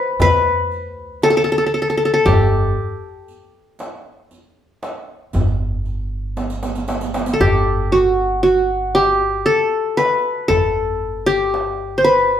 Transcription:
Already playing: B4
0.19 D2 B4, riq, darbuka dum
0.71 riq, darbuka ka
1.22 A4, riq, darbuka tek
1.30 A4
1.37 A4
1.44 A4
1.52 A4
1.58 A4
1.66 A4
1.74 A4, riq
1.82 A4
1.90 A4
1.97 A4
2.05 A4
2.14 A4
2.25 G1 G4, riq, darbuka dum
3.28 riq
3.79 riq, darbuka tek
4.31 riq, darbuka ka
4.83 riq, darbuka tek
5.33 G1, riq, darbuka dum
5.85 riq, darbuka ka
6.37 riq, darbuka tek
6.50 riq
6.63 riq, darbuka ka
6.75 riq
6.88 riq, darbuka tek
7.01 riq
7.14 riq, darbuka ka
7.26 riq
7.33 A4
7.40 G1 G4, darbuka dum
7.92 F#4
8.43 F#4
8.95 G4, darbuka tek
9.46 A4
9.97 B4, darbuka tek
10.48 G1 A4, darbuka dum
11.26 G4
11.54 darbuka tek
11.98 C5
12.04 B4

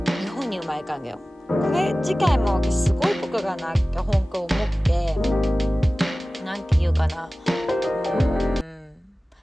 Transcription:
Already playing: F3 A#3 D4 D#4 G4
0.06 snare, closed hi-hat
0.27 closed hi-hat
0.42 closed hi-hat
0.62 closed hi-hat
1.49 F2 D#3 A3
1.54 C4 D4 F4
1.63 G4
2.20 F3 G#3
2.27 A#1 C4 D#4, kick, closed hi-hat
2.35 F4
2.42 G4
2.47 closed hi-hat
2.63 closed hi-hat
2.86 kick, closed hi-hat
3.02 snare, closed hi-hat
3.23 closed hi-hat
3.38 closed hi-hat
3.59 closed hi-hat
3.75 F1, kick, closed hi-hat
3.98 closed hi-hat
4.13 kick, closed hi-hat
4.35 closed hi-hat
4.49 G#1, snare, closed hi-hat
4.72 closed hi-hat
4.85 G1, kick, closed hi-hat
5.08 closed hi-hat
5.16 G#3 A#3
5.24 G#1 C4 D#4, closed hi-hat
5.31 G4
5.43 closed hi-hat
5.60 closed hi-hat
5.83 kick, closed hi-hat
5.99 snare, closed hi-hat
6.20 closed hi-hat
6.35 closed hi-hat
6.55 closed hi-hat
6.72 D#2, kick, closed hi-hat
6.95 closed hi-hat
7.10 closed hi-hat
7.32 closed hi-hat
7.46 F4 A#4, snare, closed hi-hat
7.68 G4 C5, closed hi-hat
7.82 A#4 D#5, closed hi-hat
8.04 D5 G5, closed hi-hat
8.13 A3
8.17 F1 C4 D4, kick, closed hi-hat
8.24 D#4 F4
8.35 G4
8.40 closed hi-hat
8.56 closed hi-hat

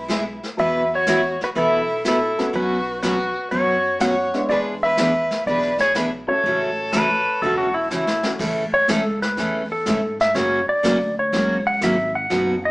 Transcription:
Already playing: B1 E4 B4
0.08 E3 G#3 B3 E4 G#4, snare, hi-hat pedal
0.43 snare
0.57 E2 E3 F#3 B3 E4 F#4 B4 E5, brush sweep, kick
0.94 F#4 C#5
1.07 E3 B3 E4 F#4 B4, snare, hi-hat pedal
1.41 F#4 B4, snare
1.55 B1 E3 B3 E4 F#4 A4 B4, brush sweep, kick
2.05 E3 B3 E4 F#4 A4 B4, snare, hi-hat pedal
2.38 F#3 B3 C#4 F#4, snare
2.53 B1 B2 F#3 B3 C#4 F#4 B4, brush sweep, kick
3.02 B2 F#3 B3 C#4 F#4 B4, snare, hi-hat pedal
3.51 F#2 B2 F#3 B3 C#4 F#4 C#5, brush sweep, kick
4.00 B2 F#3 B3 C#4 F#4 C#5 F#5, snare, hi-hat pedal
4.34 G#3 B3 D4 E4, snare
4.49 E2 E3 B3 D4 G#4 B4 D5, brush sweep, kick
4.83 B4 E5
4.97 E3 B3 D4 G#4, snare, hi-hat pedal
5.31 snare
5.46 B1 E3 B3 D4 G#4 B4 D5, brush sweep, kick
5.62 snare
5.78 G#4 C#5, snare
5.95 E3 B3 D4 E4 G#4 B4, snare, hi-hat pedal
6.27 F#3 A3 C#4 E4 A4 C#5
6.43 A1 C#3 E3 A3 C#4 F#4, brush sweep, kick
6.93 C#3 E3 A3 C#4 F#4 B4, snare, hi-hat pedal
7.42 E1 C#3 E3 F#3 A3 C#4 E4 F#4 A4, brush sweep, kick
7.58 F#4
7.74 E4
7.91 C#3 E3 A3 C#4 E4 F#4, snare, hi-hat pedal
8.07 snare
8.23 E3 A3 C#4 F#4, snare
8.39 A1 C#3 E3 A3 C#4 A4, brush sweep, kick, snare, crash
8.74 C#5
8.88 C#2 C#3 E3 A3 C#4 A4, kick, snare, hi-hat pedal
9.22 B4, snare
9.37 E2 C#3 E3 A3 C#4 A4, brush sweep, kick, snare
9.72 A4
9.86 G#2 C#3 E3 A3 C#4 A4, kick, snare, hi-hat pedal
10.20 E5, snare
10.35 F#2 C#3 F#3 A#3 C#4 F#4 C#5, brush sweep, kick, snare
10.69 D5, muted upright bass stroke
10.83 D2 C#3 F#3 A#3 C#4 F#4, kick, snare, hi-hat pedal
11.19 C#5
11.32 C#2 C#3 F#3 A#3 C#4 F#4, brush sweep, kick, snare
11.67 F#5
11.81 G#1 C#3 F#3 A#3 C#4 F#4 E5, kick, snare, hi-hat pedal
12.15 F#5
12.30 F#1 B2 F#3 B3 D#4 F#4, brush sweep, kick, snare
12.65 D#5

